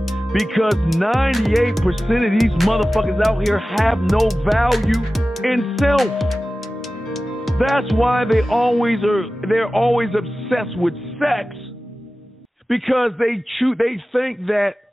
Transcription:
Already playing: C2 G3 A#3 D#4 G4 A#4 D#5
0.08 C4 C5, closed hi-hat
0.29 A#3 A#4
0.40 closed hi-hat
0.50 C4 C5
0.71 C2 A#3 A#4, kick, closed hi-hat
0.92 closed hi-hat
1.13 C2 C4 C5, kick
1.35 A#3 A#4, clap, closed hi-hat
1.45 G2, kick
1.56 C4 C5, closed hi-hat
1.77 F1 G#3 G#4, kick, closed hi-hat
1.98 F3 F4, closed hi-hat
2.19 G#3 G#4
2.40 F1, kick, closed hi-hat
2.51 C4 C5
2.62 D#4 D#5, clap, closed hi-hat
2.82 F1 A#3 A#4, kick
2.93 closed hi-hat
3.04 C2 C4 C5
3.25 F1, closed hi-hat
3.46 F2 C4 C5, closed hi-hat
3.67 A#3 A#4
3.78 F2, kick, closed hi-hat
3.88 C4 C5
4.09 F1 A#3 A#4, kick, closed hi-hat
4.20 closed hi-hat
4.30 closed hi-hat
4.52 F1 C4 C5, kick
4.73 A#3 A#4, clap, closed hi-hat
4.83 G#1, kick
4.94 G#3 G#4, closed hi-hat
5.15 C3 G3 A#3 D#4 A#4, kick, closed hi-hat
5.36 G3 G4, closed hi-hat
5.57 A#3 A#4
5.78 kick, closed hi-hat
5.89 C4 C5
6.00 D#4 D#5, clap, closed hi-hat
6.21 A#3 A#4, kick
6.31 closed hi-hat
6.42 C4 C5
6.63 closed hi-hat
6.84 C4 C5, closed hi-hat
7.05 A#3 A#4
7.16 closed hi-hat
7.27 C4 C5
7.48 A#3 A#4, kick, closed hi-hat
7.69 closed hi-hat
7.90 C4 C5, kick
8.11 A#3 A#4
8.32 C3 G3 A#3 C4 D#4, kick, crash

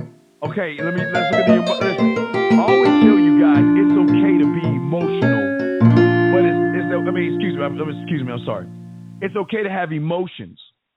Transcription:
Already playing: D#3
0.45 D#3
0.78 C#5
0.98 D#3 C#5
1.15 F5
1.33 E5
1.47 A#3 D#5
1.66 C5
1.81 G4 D5
1.98 A#3 C5
2.16 A#4
2.33 F4 G4
2.50 A#3 A#4
2.68 G4
2.84 D4 F4
3.01 A#3
3.54 A#2 F3
3.90 F3
4.08 A#2 F3
4.43 F3
4.64 A#2
5.01 G4
5.22 B2 C#4
5.59 F#4
5.80 A#2
5.85 F3
5.90 D4
5.97 F4

